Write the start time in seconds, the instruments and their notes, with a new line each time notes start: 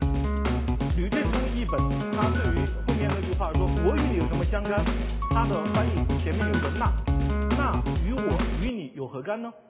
0.02 808-style bass C#2, clean electric guitar C#3, kick, closed hi-hat
0.14 snare
0.24 clean electric guitar G#3, closed hi-hat
0.37 closed hi-hat
0.46 clean electric guitar B2, snare, clap, closed hi-hat
0.68 clean electric guitar B2, kick, closed hi-hat
0.80 clean electric guitar C#3, snare, closed hi-hat
0.90 kick, closed hi-hat
1.12 clean electric guitar G#3, snare, closed hi-hat
1.24 808-style bass G#1, clean electric guitar E3, snare, closed hi-hat
1.34 snare, clap, closed hi-hat
1.46 snare
1.56 closed hi-hat
1.69 synth bell C#6, closed hi-hat
1.78 clean electric guitar C#3, synth bell C#6, kick, closed hi-hat
1.91 snare
2.00 clean electric guitar G#3, closed hi-hat
2.13 808-style bass E2, snare, closed hi-hat
2.22 808-style bass E2, clean electric guitar B2, synth bell E6, snare, clap, closed hi-hat
2.35 synth bell F#6, snare
2.44 clean electric guitar B2, synth bell F#6, kick, closed hi-hat
2.57 clean electric guitar C#3, snare, closed hi-hat
2.66 808-style bass G#1, closed hi-hat
2.88 808-style bass E2, clean electric guitar C#3, snare, closed hi-hat
3.01 clean electric guitar C#3, closed hi-hat
3.10 clap, closed hi-hat, open hi-hat
3.23 snare
3.32 kick, closed hi-hat
3.45 closed hi-hat
3.54 808-style bass C#2, clean electric guitar C#3, kick, closed hi-hat
3.67 snare
3.77 clean electric guitar G#3, closed hi-hat
3.89 closed hi-hat
3.98 clean electric guitar B2, snare, clap, closed hi-hat
4.21 clean electric guitar B2, kick, closed hi-hat
4.33 clean electric guitar C#3, snare, closed hi-hat
4.43 kick, closed hi-hat
4.65 clean electric guitar G#3, closed hi-hat
4.77 808-style bass G#1, clean electric guitar E3, snare, closed hi-hat
4.87 snare, clap, closed hi-hat
4.99 snare
5.09 closed hi-hat
5.22 synth bell C#6, closed hi-hat
5.31 clean electric guitar C#3, synth bell C#6, kick, closed hi-hat
5.44 snare
5.53 clean electric guitar G#3, closed hi-hat
5.66 808-style bass E2, snare, closed hi-hat
5.75 808-style bass E2, clean electric guitar B2, snare, clap, closed hi-hat
5.88 snare
5.97 clean electric guitar B2, kick, closed hi-hat
6.09 clean electric guitar C#3, snare, closed hi-hat
6.19 closed hi-hat
6.32 snare
6.41 clean electric guitar G#3, synth bell F#6, closed hi-hat
6.53 clean electric guitar E3, synth bell F#6, snare, closed hi-hat
6.63 clap, closed hi-hat, open hi-hat
6.76 808-style bass G#1, snare
6.85 808-style bass G#1, kick, closed hi-hat
6.98 closed hi-hat
7.07 808-style bass C#2, clean electric guitar C#3, kick, closed hi-hat
7.20 snare
7.29 clean electric guitar G#3, closed hi-hat
7.42 closed hi-hat
7.52 clean electric guitar B2, snare, clap, closed hi-hat
7.74 clean electric guitar B2, kick, closed hi-hat
7.86 clean electric guitar C#3, snare, closed hi-hat
7.96 kick, closed hi-hat
8.18 clean electric guitar G#3, closed hi-hat
8.30 808-style bass G#1, clean electric guitar E3, snare, closed hi-hat
8.40 snare, clap, closed hi-hat
8.52 snare
8.62 closed hi-hat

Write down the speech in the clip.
吕振中译本他对于后面那句话说“我与你有什么相干”，他的翻译前面有个“那”，那与我与你有何干呢？